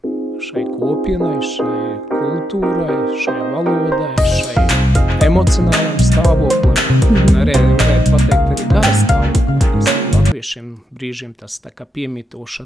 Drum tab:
CC |----------------|----------------|x---------------|----------------|
HH |----------------|----------------|x-x-x-x-x-x-x-xx|x-x-x-x-x-x-x-xx|
CP |----------------|----------------|----x-------x---|----x-------x---|
BD |----------------|----------------|o--o--o-o-o-----|o--o--o-o-------|

CC |----------------|
HH |x-x-x-x-x-x-x-xx|
CP |----x-------x---|
BD |o--o--o-o-o-----|